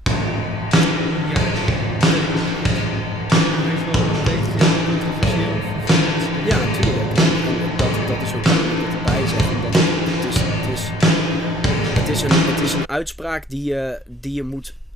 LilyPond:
\new DrumStaff \with { instrumentName = "Drums" } \drummode { \time 4/4 \tempo 4 = 93 <cymc bd>4 <cymc sn>4 <cymc bd>16 sn16 bd8 <cymc sn>8 sn8 | <cymc bd>4 <cymc sn>4 <cymc bd>16 sn16 bd8 <cymc sn>4 | <cymc bd>4 <cymc sn>4 <cymc bd>8 bd8 <cymc sn>4 | <cymc bd>4 <cymc sn>4 <cymc bd>16 sn16 bd8 <cymc sn>8 sn8 |
<cymc bd>4 <cymc sn>4 <cymc bd>16 sn16 bd8 <cymc sn>8 sn8 | }